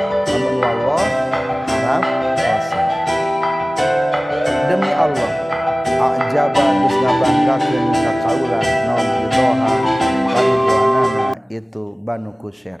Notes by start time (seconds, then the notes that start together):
Already playing: G2 A4 D5
0.10 B4 D5 B5, bombo low
0.26 B3 D4 G4 B4 D5 G5 B5, bombo low, shaker
0.62 B4 D5 G5 B5, bombo rim, bombo low
0.80 B4 D5 B5, bombo low
0.97 C3 E4 G4 C5 E5 G5, bombo low, shaker
1.31 E4 B4 C5 D5 E5 G5, bombo rim, bombo low
1.49 E4 C5 G5, bombo low
1.67 C4 E4 G4 C5 E5 G5, bombo low, shaker
2.02 E4 C5 D5 E5 G5, bombo rim
2.20 E4 C5 E5 G5, bombo low
2.36 E3 E4 G4 B4 E5 G5, bombo low, shaker
2.70 E4 B4 D5 E5 G5, bombo rim, bombo low
2.74 G5
2.89 E4 B4 E5 G5 A5
3.05 B3 E4 G4 B4 E5 G5 B5, bombo low, shaker
3.42 E4 B4 E5 G5, bombo rim
3.60 E4 B4 G5, bombo low
3.77 D3 F#4 A4 C5 D5 E5 F#5, bombo low, shaker
4.12 F#4 B4 C5 D5 F#5, bombo rim, bombo low
4.29 F#4 C5 D5 E5 F#5, bombo low
4.45 C4 D4 F#4 A4 C5 D5 F#5, bombo low, shaker
4.81 F#4 C5 D5 F#5, bombo rim
4.98 F#4 D5 F#5, bombo low
5.15 E3 E4 G4 B4 E5 G5, bombo low, shaker
5.49 E4 B4 E5 G5, bombo rim, bombo low
5.67 E4 B4 G5, bombo low
5.85 B3 E4 G4 B4 E5 G5, bombo low, shaker
6.19 E4 B4 E5 G5, bombo rim
6.37 E4 B4 G5
6.54 G2 D4 G4 B4 D5 G5 B5, bombo low, shaker
6.88 B3 D4 G4 B4 D5 G5 B5, bombo low, shaker
7.07 E4 B4 D5 A5 B5, bombo low
7.24 D3 D4 G4 B4 D5 G5 B5, bombo low, shaker
7.59 B3 D4 E4 G4 B4 D5 G5 B5, shaker
7.76 B4 D5 B5, bombo low
7.93 E2 E4 G4 B4 E5 G5, bombo low, shaker
8.28 B3 E4 G4 B4 E5 G5, bombo low, shaker
8.45 E4 B4 G5
8.61 B2 E4 G4 B4 E5 G5, bombo low, shaker
8.97 B3 E4 G4 B4 E5 G5, shaker
9.13 E4 B4 G5, bombo low
9.30 C3 C4 E4 G4 C5 E5 G5, bombo low, shaker
9.64 C4 E4 G4 C5 E5 G5 B5, bombo low, shaker
9.83 E4 C5 G5 A5, bombo low
10.00 G2 C4 E4 G4 C5 E5 G5, bombo low, shaker
10.27 B4 D6
10.33 C4 E4 G4 C5 E5 G5 C6, shaker
10.51 E4 C5 G5, bombo low
10.67 C3 E4 G4 C5 E5 G5, bombo low, shaker
11.02 C4 E4 G4 C5 E5 G5, bombo low, shaker
11.19 E4 C5 G5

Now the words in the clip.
Lamun wallah harap kosam. Demi Allah ajaba geus ngabanggakeun ka kaula naon ridhoha karidoanana itu banu kusir.